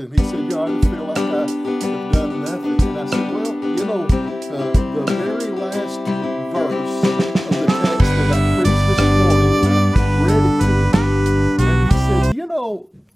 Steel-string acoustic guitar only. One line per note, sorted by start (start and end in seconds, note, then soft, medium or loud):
0.17 0.34 G3 medium
0.17 0.35 B3 medium
0.17 0.34 D4 medium
0.17 0.33 G4 medium
0.34 0.68 B3 soft
0.34 0.67 D4 soft
0.34 0.66 G4 soft
0.67 0.83 B3 soft
0.67 0.84 D4 soft
0.67 0.83 G4 soft
0.83 1.14 G3 soft
0.83 1.15 B3 medium
0.83 1.15 D4 medium
0.83 1.16 G4 soft
1.16 1.32 G3 medium
1.16 1.33 B3 medium
1.16 1.32 D4 medium
1.16 1.30 G4 medium
1.32 1.66 B3 soft
1.32 1.65 D4 soft
1.32 1.63 G4 soft
1.65 1.81 B3 soft
1.65 1.82 D4 soft
1.65 1.81 G4 soft
1.81 2.12 G3 medium
1.81 2.13 B3 medium
1.81 2.14 D4 medium
1.81 2.15 G4 medium
2.14 2.30 G3 medium
2.14 2.31 B3 medium
2.14 2.31 D4 medium
2.14 2.29 G4 medium
2.30 2.64 B3 soft
2.30 2.63 D4 soft
2.30 2.61 G4 soft
2.63 2.79 B3 soft
2.63 2.80 D4 soft
2.63 2.79 G4 soft
2.79 3.11 G3 soft
2.79 3.11 B3 medium
2.79 3.12 D4 medium
2.79 3.12 G4 medium
3.12 3.28 G3 medium
3.12 3.29 B3 medium
3.12 3.28 D4 medium
3.12 3.27 G4 medium
3.28 3.62 B3 soft
3.28 3.62 D4 soft
3.28 3.61 G4 soft
3.62 3.78 B3 soft
3.62 3.78 D4 soft
3.62 3.78 G4 medium
3.77 4.10 G3 medium
3.77 4.11 B3 medium
3.77 4.11 D4 medium
3.77 4.11 G4 medium
4.11 4.27 C3 medium
4.11 4.27 G3 medium
4.11 4.27 C4 medium
4.11 4.26 E4 medium
4.11 4.25 G4 medium
4.26 4.60 C4 soft
4.26 4.59 E4 soft
4.26 4.58 G4 soft
4.59 4.75 C4 soft
4.59 4.76 E4 soft
4.59 4.75 G4 soft
4.75 5.07 G3 medium
4.75 5.08 C4 soft
4.75 5.09 E4 medium
4.75 5.09 G4 medium
5.08 5.24 C3 medium
5.08 5.24 G3 medium
5.08 5.25 C4 medium
5.08 5.24 E4 medium
5.08 5.22 G4 medium
5.23 5.58 C4 soft
5.23 5.57 E4 soft
5.23 5.55 G4 soft
5.56 5.72 C4 soft
5.56 5.73 E4 soft
5.56 5.73 G4 soft
5.72 6.05 G3 soft
5.72 6.06 C4 medium
5.72 6.06 E4 medium
5.72 6.06 G4 medium
6.06 6.22 C3 medium
6.06 6.22 G3 medium
6.06 6.22 C4 medium
6.06 6.22 E4 medium
6.06 6.21 G4 medium
6.22 6.56 C4 soft
6.22 6.55 E4 soft
6.22 6.53 G4 soft
6.54 6.70 C4 soft
6.54 6.71 E4 soft
6.54 6.71 G4 soft
6.70 7.03 G3 soft
6.70 7.03 C4 soft
6.70 7.03 E4 medium
6.70 7.04 G4 medium
7.03 7.19 C3 medium
7.03 7.20 G3 medium
7.03 7.20 C4 medium
7.03 7.20 E4 medium
7.03 7.19 G4 medium
7.20 7.53 C4 soft
7.20 7.52 E4 soft
7.20 7.50 G4 soft
7.52 7.67 C4 soft
7.52 7.68 E4 soft
7.52 7.68 G4 medium
7.67 8.00 G3 medium
7.67 8.00 C4 medium
7.67 8.01 E4 medium
7.67 8.00 G4 medium
8.00 8.65 G2 medium
8.00 8.66 D3 medium
8.00 8.66 G3 medium
8.00 8.66 B3 medium
8.00 8.66 D4 medium
8.00 8.68 G4 medium
8.66 8.99 G3 medium
8.66 8.98 B3 medium
8.66 8.98 D4 medium
8.66 8.98 G4 medium
8.99 9.65 G2 medium
8.99 9.65 D3 medium
8.99 9.65 G3 medium
8.99 9.64 B3 medium
8.99 9.63 D4 medium
8.99 9.63 G4 medium
9.63 9.97 G3 soft
9.63 9.97 B3 soft
9.63 9.97 D4 soft
9.63 9.96 G4 medium
9.97 10.62 G2 medium
9.97 10.62 D3 medium
9.97 10.61 G3 medium
9.97 10.61 B3 medium
9.97 10.62 D4 medium
9.97 10.64 G4 medium
10.61 10.94 G3 soft
10.61 10.94 B3 soft
10.61 10.94 D4 soft
10.61 10.94 G4 medium
10.95 11.60 G2 medium
10.95 11.60 D3 medium
10.95 11.61 G3 medium
10.95 11.60 B3 medium
10.95 11.59 D4 medium
10.95 11.59 G4 medium
11.60 11.91 G3 soft
11.60 11.93 B3 soft
11.60 11.92 D4 soft
11.60 11.92 G4 soft
11.92 12.32 C3 medium
11.92 12.32 G3 medium
11.92 12.32 C4 medium
11.92 12.32 E4 medium
11.92 12.32 G4 medium